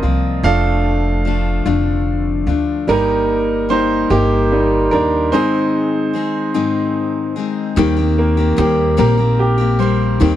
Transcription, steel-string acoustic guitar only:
0.03 F3 A#3 C4 F4
0.44 F2 D3 F3 A3 D4 F4
1.25 F3 A3 D4 F4
1.66 F2 D3 F3 A3 D4 F4
2.47 F3 A3 D4 F4
2.88 G3 A#3 D#4 G4
3.69 G3 A#3 D#4 G4
4.10 G3 A#3 D#4 G4
4.91 A#3 D#4 G4
5.32 G#2 D#3 G#3 C4 D#4 G#4
6.14 G#3 C4 D#4 G#4
6.54 G#2 D#3 G#3 C4 D#4 G#4
7.36 G#3 C4 D#4 G#4
7.76 D#3 G3 A#3 C4 G4
7.96 A#3 C4 G4
8.37 A#3 C4 G4
8.56 G3 A#3 C4 G4
8.97 D#3 G3 A#3 C4 G4
9.17 A#3 C4 G4
9.58 A#3 C4 G4
9.79 G3 A#3 C4 G4
10.20 D#3 G3 A#3 C4 G4

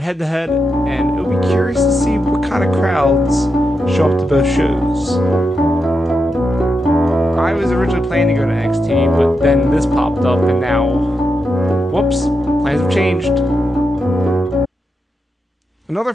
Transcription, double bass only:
0.47 B1
1.23 F#2
1.75 B1
2.51 F#2
3.02 B1
3.79 F#2
4.30 B1
5.06 F#2
5.58 E2
6.34 B1
6.85 E2
7.61 B1
8.13 A1
8.89 E2
9.40 B1
10.16 F#2
10.68 B1
11.45 F#2
11.96 B1
12.73 F#2
13.24 B1
14.01 F#2
14.52 B1

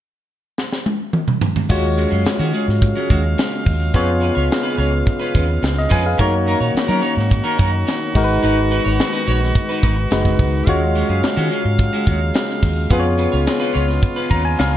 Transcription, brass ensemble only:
1.70 C#3 F#3 G#3 F5
3.95 C#3 B3
6.20 D#3 A#3 C#4 F#4
8.16 G#3 B3
10.66 C#3 F#3 F5
12.91 B3 F4

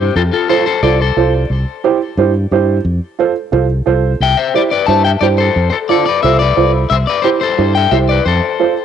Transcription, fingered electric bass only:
0.16 F2
0.83 C2
1.17 C2
1.50 C2
2.17 G2
2.51 G2
2.85 F2
3.53 C2
3.87 C2
4.20 C2
4.88 G2
5.21 G2
5.56 F2
6.24 C2
6.57 C2
6.91 C2
7.59 G2
7.92 C2
8.26 F2

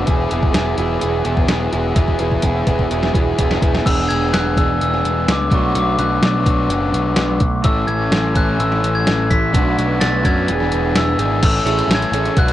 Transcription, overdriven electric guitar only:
0.05 E3 B3 E4 G#4
0.29 E3 B3 E4 G#4
0.53 E3 B3 E4 G#4
0.76 E3 B3 E4 G#4
0.99 E3 B3 E4 G#4
1.24 E3 B3 E4 G#4
1.48 E3 B3 E4 G#4
1.72 E3 B3 E4 G#4
1.96 E3 B3 E4 G#4
2.19 E3 B3 E4 G#4
2.44 E3 B3 E4 G#4
2.67 E3 B3 E4 G#4
2.89 E3 B3 E4 G#4
3.13 E3 B3 E4 G#4
3.39 E3 B3 E4 G#4
3.61 E3 B3 E4 G#4
3.86 B3 D4 G#4
4.58 B3 D4 G#4
5.50 F#3 B3 D4
5.54 F#4
6.22 F#3 B3 D4 F#4
7.65 E3 A3 C#4 A4
8.35 E3 A3 C#4 A4
9.53 F#3 B3 D4 F#4
10.23 B3 D4 F#4
10.27 F#3
10.48 E3 B3 D4 G#4
11.19 E3 B3 D4 G#4
11.43 E3 A3 C#4 A4
11.66 A3 C#4 A4
11.90 E3 A3 C#4 A4
12.12 A3 C#4 A4
12.37 F#3 B3 D4 F#4

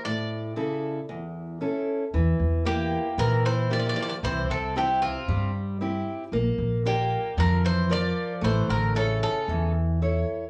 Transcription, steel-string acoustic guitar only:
0.05 A2
0.56 C#3 E4 A4
1.09 E2
1.61 C#4 E4 A4
2.14 E3
2.65 A#3 E4 G4
3.18 E3
3.70 A#3 E4 G4
4.24 C3
4.76 C4 E4 G4
5.28 G3
5.81 C4 E4 G4
6.33 A#3
6.85 F4 A#4 D5
7.38 F3
7.90 F4 A#4 D5
8.42 A3
8.95 E4 A4 C#5
9.49 E3
10.02 E4 A4 C#5

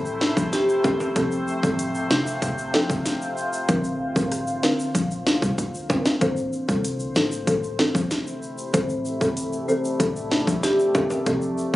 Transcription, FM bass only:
Already playing: A1
0.37 A#1
1.16 F1
1.63 A1
2.11 F1
2.42 F1
2.90 G1
3.69 A#1
4.16 A1
4.95 A#1
5.42 C2
6.21 A1
6.69 C2
7.16 A1
7.47 A1
7.95 A#1
8.74 A1
9.21 G1
10.00 A1
10.47 A#1
11.27 F1

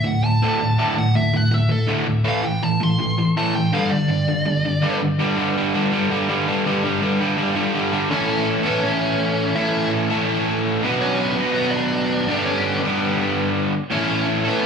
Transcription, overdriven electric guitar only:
0.04 D2 A2
0.23 D2 A2
0.42 D2 A2 D3
0.60 D2 A2
0.78 D2 A2 D3
0.97 D2 A2
1.15 D2 A2
1.33 D2 A2
1.51 D2 A2
1.69 D2 A2
1.87 D2 A2 D3
2.06 D2 A2
2.24 A2 E3 A3
2.42 A2 E3
2.63 A2 E3
2.80 A2 E3
2.99 A2 E3
3.18 A2 E3
3.37 A2 E3 A3
3.55 A2 E3
3.73 G2 D3 G3
3.92 G2 D3
4.09 G2 D3
4.28 G2 D3
4.45 G2 D3
4.65 G2 D3
4.82 G2 D3 G3
5.02 G2 D3
5.19 G2 D3 G3
5.37 G2 D3 G3
5.55 G2 D3 G3
5.74 G2 D3 G3
5.91 G2 D3 G3
6.10 G2 D3 G3
6.29 G2 D3 G3
6.47 G2 D3 G3
6.65 G2 D3 G3
6.83 G2 D3 G3
7.02 G2 D3 G3
7.20 G2 D3 G3
7.38 G2 D3 G3
7.56 G2 D3 G3
7.74 G2 D3 G3
7.93 G2 D3 G3
8.09 A2 E3 A3 C#4 E4 A4
8.63 A2 E3 A3 C#4 E4 A4
9.55 A2 E3 A3 C#4 E4 A4
10.10 A2 E3 A3 C#4 E4 A4
10.82 B2 F#3 B3 D4 F#4 B4
11.36 B2 F#3 B3 D4 F#4 B4
12.27 G2 D3 G3 B3 D4 G4
12.82 G2 D3 G3 B3 D4 G4
13.91 A2 E3 A3 C#4 E4 A4
14.45 A2 E3 A3 C#4 E4 A4

